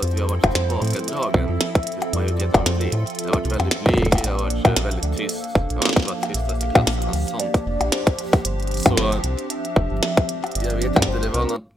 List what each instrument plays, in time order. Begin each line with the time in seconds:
Already playing: analog synth pad F3
0.03 analog synth bass F2, analog synth pad C4 E4 A4, soft synth lead C5, closed hi-hat
0.08 closed hi-hat
0.11 closed hi-hat
0.17 closed hi-hat
0.29 closed hi-hat
0.44 analog synth bass F1, kick, closed hi-hat, percussion blips
0.55 analog synth bass F2, snare, closed hi-hat
0.70 closed hi-hat
0.82 analog synth bass A2, closed hi-hat
0.85 closed hi-hat
0.87 closed hi-hat
0.91 closed hi-hat
0.93 closed hi-hat
0.96 closed hi-hat
0.99 closed hi-hat
1.04 closed hi-hat
1.08 soft synth lead E5, closed hi-hat
1.13 closed hi-hat
1.17 closed hi-hat
1.23 closed hi-hat
1.34 analog synth bass C2, kick
1.49 analog synth bass F2
1.61 snare, closed hi-hat
1.75 kick, closed hi-hat
1.83 closed hi-hat
1.87 closed hi-hat
1.92 closed hi-hat
2.02 closed hi-hat, percussion blips
2.13 analog synth bass F2, analog synth pad F4, soft synth lead D5, closed hi-hat
2.28 closed hi-hat
2.40 closed hi-hat
2.54 analog synth bass F1, kick, closed hi-hat, percussion blips
2.66 analog synth bass F2, soft synth lead C5, snare, closed hi-hat
2.81 closed hi-hat
2.92 analog synth bass A2, soft synth lead E5, closed hi-hat
3.07 closed hi-hat
3.10 closed hi-hat
3.15 closed hi-hat
3.19 closed hi-hat
3.24 closed hi-hat
3.27 closed hi-hat
3.33 kick, closed hi-hat
3.45 analog synth bass C2, closed hi-hat
3.50 closed hi-hat
3.54 closed hi-hat
3.60 analog synth bass F2, closed hi-hat, percussion blips
3.71 snare, closed hi-hat
3.86 kick
3.89 kick
3.94 kick
3.97 analog synth bass F1, kick, closed hi-hat
4.02 kick, closed hi-hat
4.06 kick
4.12 kick, closed hi-hat, percussion blips
4.15 closed hi-hat, percussion blips
4.18 percussion blips
4.21 analog synth bass A#1, analog synth pad F3 A#3 D4, soft synth lead D5, closed hi-hat, percussion blips
4.24 percussion blips
4.28 percussion blips
4.31 percussion blips
4.35 closed hi-hat, percussion blips
4.50 closed hi-hat
4.65 analog synth bass A#2, soft synth lead E5, kick, closed hi-hat, percussion blips
4.76 analog synth bass A#1, snare, closed hi-hat
4.91 closed hi-hat
5.03 analog synth bass D2, soft synth lead D5, closed hi-hat
5.18 closed hi-hat
5.29 soft synth lead F5, closed hi-hat
5.44 closed hi-hat
5.55 analog synth bass F1, kick
5.70 analog synth bass A#1, closed hi-hat
5.82 snare, closed hi-hat
5.85 snare
5.89 snare
5.93 kick, snare
5.97 snare, closed hi-hat
6.00 snare
6.03 snare
6.05 snare, closed hi-hat
6.23 closed hi-hat, percussion blips
6.34 analog synth bass A#1, analog synth pad G4, soft synth lead E5, closed hi-hat
6.49 closed hi-hat
6.61 soft synth lead F5, closed hi-hat
6.75 analog synth bass A#2, kick, closed hi-hat, percussion blips
6.87 analog synth bass A#1, snare, closed hi-hat
7.02 closed hi-hat
7.13 analog synth bass D2, closed hi-hat
7.28 closed hi-hat
7.40 soft synth lead D5, closed hi-hat
7.54 kick, closed hi-hat
7.66 analog synth bass F1, soft synth lead D5
7.81 analog synth bass A#1, closed hi-hat, percussion blips
7.92 soft synth lead C5, snare, closed hi-hat
8.07 kick, closed hi-hat
8.19 closed hi-hat
8.33 kick, closed hi-hat, percussion blips
8.45 analog synth bass G1, analog synth pad C4, soft synth lead C5, closed hi-hat
8.60 closed hi-hat
8.63 closed hi-hat
8.67 closed hi-hat
8.71 closed hi-hat
8.74 closed hi-hat
8.77 closed hi-hat
8.80 closed hi-hat
8.83 analog synth bass G2, kick, closed hi-hat
8.86 closed hi-hat, percussion blips
8.97 analog synth bass G1, snare, closed hi-hat
9.12 closed hi-hat
9.24 analog synth bass C2, closed hi-hat
9.39 closed hi-hat
9.50 soft synth lead E5, closed hi-hat
9.65 closed hi-hat
9.76 analog synth bass F1, kick
9.91 analog synth bass G1
10.03 snare
10.17 kick, closed hi-hat
10.29 closed hi-hat
10.44 closed hi-hat, percussion blips
10.47 closed hi-hat
10.52 analog synth bass G1, analog synth pad G4, soft synth lead D5, closed hi-hat
10.55 closed hi-hat
10.60 closed hi-hat
10.64 closed hi-hat
10.70 closed hi-hat
10.82 closed hi-hat
10.96 analog synth bass G2, kick, closed hi-hat, percussion blips
11.02 snare, closed hi-hat
11.08 analog synth bass G1, soft synth lead C5
11.23 closed hi-hat
11.34 analog synth bass C2, soft synth lead A#4, closed hi-hat
11.49 closed hi-hat